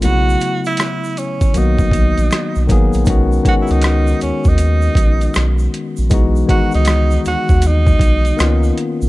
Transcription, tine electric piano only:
X:1
M:4/4
L:1/16
Q:"Swing 16ths" 1/4=79
K:B
V:1 name="Tine electric piano"
[=C,^C,F,=A,B,E]6 z2 [D,F,^A,B,F]4- [D,F,A,B,F] z [D,F,A,B,G]2 | [D,G,B,CF]2 [D,G,B,CF]6 z8 | [E,G,B,DF]2 [D,G,B,DF]6 z4 [D,A,B,C^E]4 |]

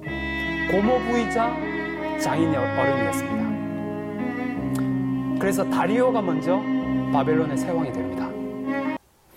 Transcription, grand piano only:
X:1
M:12/8
L:1/8
Q:3/8=54
K:G#phr
V:1 name="Grand piano" clef=bass
C,, E, C E, G, C G,, E, C E, G, C | ^B,,, F, D F, G, D B,,, F, D F, G, D |]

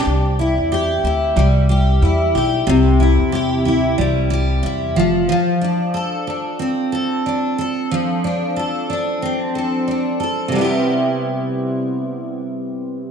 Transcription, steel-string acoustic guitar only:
X:1
M:4/4
L:1/8
Q:"Swing 16ths" 1/4=92
K:C
V:1 name="Steel-string acoustic guitar"
z E G E G, G E G | C, E G E G, G E F, | F, D A D C A D A | F, D A D C A D A |
[C,G,B,EG]8 |]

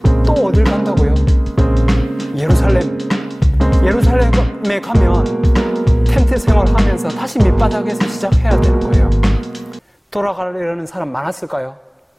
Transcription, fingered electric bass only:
X:1
M:4/4
L:1/16
Q:"Swing 16ths" 1/4=98
K:Bbphr
V:1 name="Fingered electric bass" clef=bass
B,,,2 z4 D,,2 z2 B,,,3 z3 | B,,,2 z4 D,,2 z2 B,,,3 z3 | A,,,2 z4 B,,,2 z2 A,,,3 z3 | A,,,2 z4 B,,,2 z2 A,,,3 z3 |]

